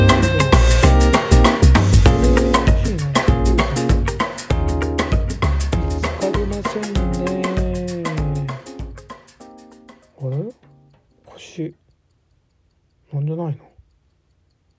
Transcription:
Already playing: C2 A#3 C4 D#4 G4 C5
0.09 cross-stick, shaker
0.22 C5, high bongo, low conga, shaker
0.40 G#4 C5, low bongo, shaker
0.52 A#1 G4 A#4, cross-stick, open hi-hat, high bongo, shaker
0.70 shaker
0.82 C2 A#3 C4 D#4 G4 A#4 C5, hi-hat pedal, low conga, shaker
1.00 shaker
1.13 G4 A#4, cross-stick, low bongo, shaker
1.31 A#1 A#3 C4 D#4 G4, shaker
1.44 cross-stick, high bongo, shaker
1.62 C2, shaker
1.75 D#4 G4, cross-stick, mid tom, open hi-hat, high bongo, shaker
1.93 G#1, shaker
2.05 A#1 A#3 C#4 F4 G#4, kick, low conga, shaker
2.23 low bongo, shaker
2.37 G4 A#4, shaker
2.54 A#4 C#5, cross-stick, shaker
2.67 A#4 D#5, kick, high bongo, low conga, shaker
2.85 low bongo, shaker
2.97 C#2, shaker
3.15 cross-stick, shaker
3.27 A#1 A#3 C#4 F4 G#4, kick, low conga, shaker
3.46 shaker
3.58 A#4 C#5, cross-stick, low bongo, shaker
3.76 A#3 C#4 F4 G#4, shaker
3.89 kick, high bongo, shaker
4.08 G4 A#4, shaker
4.20 A#4 C#5, cross-stick, high bongo, shaker
4.38 shaker
4.50 D#2 C#4 D#4 F4 G#4, kick, low conga, shaker
4.68 low bongo, shaker
4.82 G4 A#4, shaker
4.99 A#4 C#5, cross-stick, shaker
5.12 A#4 D#5, kick, high bongo, low conga, shaker
5.30 low bongo, shaker
5.42 C#2, cross-stick, shaker
5.60 shaker
5.72 D#2 C#4 D#4 F4 G#4, kick, low conga, shaker
5.90 shaker
6.03 A#4 C#5, cross-stick, low bongo, shaker
6.21 C#4 D#4 F4 G#4, shaker
6.34 F4 A#4, kick, cross-stick, high bongo, shaker
6.53 shaker
6.65 G4 A#4, cross-stick, high bongo, shaker
6.83 F4 G#4, shaker
6.95 C4 C#4 F4 G#4, kick, shaker
7.13 shaker
7.27 G#4 C5, shaker
7.44 A#4 C#5, cross-stick, shaker
7.57 C5 D#5, kick, shaker
7.75 shaker
7.88 shaker
8.05 cross-stick, shaker
8.17 C4 C#4 F4 G#4, kick, shaker
8.35 shaker
8.48 A#4 C#5, cross-stick, shaker
8.66 C4 C#4 F4 G#4, shaker
8.79 kick, shaker
8.97 G#4 C5, shaker
9.09 A#4 C#5, cross-stick, shaker
9.28 shaker
9.40 A#3 C4 D#4 G4, shaker
9.58 shaker
9.72 G4 A#4, shaker
9.89 G#4 C5, cross-stick, shaker
10.02 C5 D#5, shaker
10.20 shaker
10.32 cross-stick, shaker
10.50 shaker
10.62 A#3 C4 D#4 G4, high tom
10.94 G#4 C5, mid tom
11.11 A#3 C4 D#4 G4
11.24 G4 A#4, mid tom
11.42 mid tom
11.55 G4 A#4, floor tom
11.72 D#4 G4, floor tom

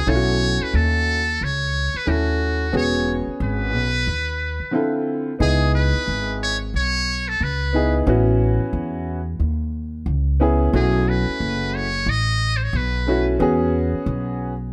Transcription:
Already playing: G#4
0.06 B1 A3 C#4 E4 F4 C#5
0.15 F#4
0.60 B4, muted upright bass stroke
0.74 D#2 A4
1.41 C#2 C#5
1.94 B4, muted upright bass stroke
2.06 D#2 A3 C#4 E4 F#4 A4
2.72 E1 B3 C#4 F#4 G#4
2.77 C#5
3.27 muted upright bass stroke
3.40 G#1 B4
3.74 B1
4.07 D#2
4.60 muted upright bass stroke
4.71 D3 C4 E4 F4 A4
5.39 C#2 B3 D#4 E4 G#4
5.75 B4
5.94 muted upright bass stroke
6.08 G#1
6.43 C#5
6.74 B1 C#5
7.28 A4
7.40 C#2 B4
7.73 B3 D#4 E4 G#4
8.06 A1 B3 C#4 E4 F#4
8.60 muted upright bass stroke
8.73 E2
9.40 D#2
10.06 C#2
10.40 B3 C#4 E4 G#4
10.73 B1 A3 C#4 E4 F#4 G#4
11.09 B4
11.40 F#1
11.76 C#5
12.06 A1 D#5
12.57 C5
12.63 C#5
12.73 B1 B4
13.07 A3 C#4 E4 F#4
13.39 E2 B3 C#4 F#4 G#4
13.93 muted upright bass stroke
14.06 B1

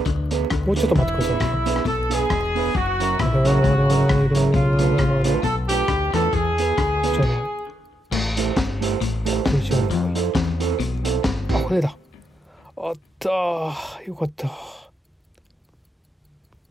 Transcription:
0.06 D2 D3, kick, closed hi-hat
0.31 B3 D4 G#4 B4, closed hi-hat
0.50 D2 D3, kick, cross-stick, closed hi-hat
0.76 B3 D4 G#4 B4, closed hi-hat
0.95 E1 E2 E4, kick, closed hi-hat
1.21 B3 D4 G#4 B4, closed hi-hat
1.40 B1 B2, kick, cross-stick, closed hi-hat
1.66 B3 D4 G#4 B4, closed hi-hat
1.76 cross-stick
1.85 B1 B2 A4, kick, closed hi-hat
2.10 B3 D4 G#4 B4, closed hi-hat
2.30 E1 E2, kick, cross-stick, closed hi-hat
2.55 B3 D4 G#4 B4, open hi-hat
2.75 F#1 F#2 F#4, kick, closed hi-hat
3.00 F#3 C#4 E4 A#4, closed hi-hat
3.19 A#1 A#2 E4, kick, cross-stick, closed hi-hat
3.44 F#3 C#4 E4 F#4 A#4, closed hi-hat
3.64 G#1 G#2, kick, closed hi-hat
3.89 F#3 C#4 E4 A#4, closed hi-hat
4.09 G#1 G#2, kick, cross-stick, closed hi-hat
4.34 F#3 C#4 E4 A#4, closed hi-hat
4.54 B1 B2 F4, kick, closed hi-hat
4.79 A3 D4 F4 B4, closed hi-hat
4.98 A1 A2, kick, cross-stick, closed hi-hat
5.24 A3 D4 F4 B4, closed hi-hat
5.43 B1 B2 A4, kick, closed hi-hat
5.68 A3 D4 F4 G4 B4, closed hi-hat
5.88 D2 D3, kick, cross-stick, closed hi-hat
6.13 E2 E3 A3 D4 F4 A4 B4, cross-stick, closed hi-hat
6.33 E2 E3 G#4, kick, closed hi-hat
6.58 B3 E4 G#4 B4, closed hi-hat
6.77 D2 D3, kick, cross-stick, closed hi-hat
7.03 B3 E4 G#4 B4, closed hi-hat
7.22 kick, crash
8.11 A1 A2, crash
8.37 A3 E4 G4 C5, closed hi-hat
8.56 G1 G2, kick, snare, closed hi-hat
8.81 A3 E4 G4 C5, closed hi-hat
9.01 A1 A2, closed hi-hat
9.25 A3 E4 G4 C5, closed hi-hat
9.46 G1 G2, kick, snare, closed hi-hat
9.70 A3 E4 G4 C5, closed hi-hat
9.90 F2 F3, closed hi-hat
10.15 C4 E4 A4 C5, closed hi-hat
10.35 E2 E3, kick, snare, closed hi-hat
10.60 C4 E4 A4 C5, closed hi-hat
10.79 B1 B2, closed hi-hat
11.04 C4 E4 A4 C5, closed hi-hat
11.24 G1 G2, kick, snare, closed hi-hat
11.49 A1 C4 E4 G4 C5, kick, crash

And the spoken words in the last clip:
もうちょっと待ってくださいね。あれあれあれあれあれあれあれあれあれこれじゃない。これじゃない。あこれだ。あった。よかった。